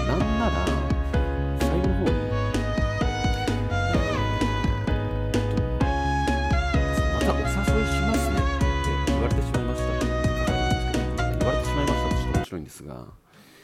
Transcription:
Already playing: fingered electric bass B1, upright piano C#3 C#4 F4 G#4 C#5 D#5
0.00 erhu D#5
0.20 fingered electric bass C#2, upright piano C#3 C#4 F4 G#4 D#5, erhu C#5, kick
0.43 fingered electric bass C#2
0.66 fingered electric bass C#2, upright piano C#4 F4 G#4 C#5, snare
0.90 fingered electric bass C#2, kick
1.13 fingered electric bass C#2, upright piano C#4 F4 G#4 B4, kick
1.37 fingered electric bass C#2
1.60 fingered electric bass C#2, upright piano C#4 F4 G#4 C#5, snare
1.84 fingered electric bass F#1, kick
2.06 fingered electric bass G#1, upright piano G#2 B3 D#4 G#4 B4, kick
2.30 fingered electric bass G#1, erhu C#5
2.53 fingered electric bass G#1, upright piano B3 D#4 G#4 B4, erhu D#5, snare
2.78 fingered electric bass G#1, kick
3.00 fingered electric bass G#1, upright piano B3 D#4 G#4 A#4, erhu F#5, kick
3.07 upright piano B4
3.24 fingered electric bass G#1, kick
3.47 fingered electric bass G#1, upright piano B3 D#4 G#4 B4, snare
3.70 fingered electric bass F#1, erhu F5
3.93 fingered electric bass G#1, upright piano G#2 B3 D#4 G#4 C#5, erhu D#5, kick
4.06 snare
4.17 fingered electric bass G#1, erhu B4
4.40 fingered electric bass G#1, upright piano B3 D#4 G#4 B4, snare
4.64 fingered electric bass G#1, kick
4.87 fingered electric bass G#1, upright piano B3 D#4 G#4 B4, kick
5.10 fingered electric bass G#1
5.34 fingered electric bass G#1, upright piano B3 D#4 G#4 B4, snare
5.57 fingered electric bass B1, kick
5.80 fingered electric bass C#2, upright piano C#3 C#4 F4 G#4 C5, erhu G#5, kick
5.87 upright piano C#5
6.04 fingered electric bass C#2
6.27 fingered electric bass C#2, upright piano C#4 F4 G#4 C#5, snare
6.50 fingered electric bass C#2, erhu F5, kick
6.74 fingered electric bass C#2, upright piano C#4 F4 G#4 B4, erhu D#5, kick
6.97 fingered electric bass C#2, kick
7.20 fingered electric bass C#2, upright piano C#4 F4 G#4 C#5, snare
7.44 fingered electric bass B1, erhu F5
7.67 fingered electric bass C#2, upright piano C#3 C#4 F4 G#4 C#5, kick, closed hi-hat
7.90 fingered electric bass C#2, closed hi-hat
8.13 fingered electric bass C#2, upright piano C#4 F4 G#4 C#5, snare, closed hi-hat
8.37 fingered electric bass C#2, erhu C#5, kick, closed hi-hat
8.61 fingered electric bass C#2, upright piano C#4 F4 G#4 C#5, erhu B4, kick, closed hi-hat
8.84 fingered electric bass C#2, closed hi-hat
9.07 fingered electric bass C#2, upright piano C#4 F4 G#4 C#5, snare, closed hi-hat
9.31 fingered electric bass A#1, kick, closed hi-hat
9.54 fingered electric bass B1, upright piano B2 D#4 F#4 B4 D#5, kick, closed hi-hat
9.78 fingered electric bass B1, erhu C#5, closed hi-hat
10.01 fingered electric bass B1, upright piano D#4 F#4 B4 D#5, erhu D#5, snare, closed hi-hat
10.24 fingered electric bass B1, kick, closed hi-hat
10.47 fingered electric bass B1, upright piano D#4 F#4 B4 C#5, erhu F#5, kick, closed hi-hat
10.71 fingered electric bass B1, kick, closed hi-hat
10.93 fingered electric bass B1, upright piano D#4 F#4 B4 D#5, snare, closed hi-hat
11.18 fingered electric bass A#1, erhu F5, closed hi-hat
11.40 fingered electric bass B1, upright piano B2 D#4 F#4 B4 D#5, erhu D#5, kick, closed hi-hat
11.53 snare
11.64 fingered electric bass B1, erhu B4, closed hi-hat
11.87 fingered electric bass B1, upright piano D#4 F#4 B4 D#5, snare, closed hi-hat
11.93 upright piano F5
12.11 fingered electric bass B1, kick, closed hi-hat
12.34 fingered electric bass B1, upright piano D#4 F#4 B4 F5, kick, closed hi-hat

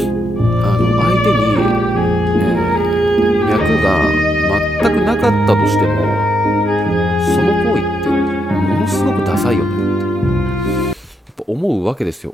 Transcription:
Already playing: grand piano C2
0.00 grand piano G#3 C4 F4
0.39 grand piano A#1, viola D5
0.79 grand piano G#3 A#3 F4
1.57 grand piano G#3 A#3 F4, viola G4
1.95 grand piano F2, viola G#4
2.34 grand piano G#3 A#3 F4
2.57 viola A#4
2.75 viola G#4
3.17 grand piano G#3 A#3 F4
3.42 viola G4
3.60 grand piano D#2, viola D#5
4.02 grand piano G3 A#3 D#4
4.82 grand piano G3 A#3 D#4, viola G#4
5.22 grand piano G#2, viola A#4
5.62 grand piano G#3 C4 D#4
5.84 viola C5
6.04 viola A#4
6.45 grand piano G#3 C4 D#4
6.68 viola G#4
6.86 grand piano F2, viola G#4
7.27 grand piano G#3 C#4 F4
8.06 grand piano G#3 C#4 F4, viola C#4
8.50 grand piano G2, viola D#4
8.92 grand piano G3 C4 D#4, viola G4
9.33 grand piano G2, viola F4
9.77 grand piano G3 B3 D4
10.22 grand piano C2, viola F4
10.65 grand piano G3 C4 D#4

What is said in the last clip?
あの相手に、えー、脈が全くなかったとしてもその行為ってものすごくダサいよねってやっぱ思うわけですよ。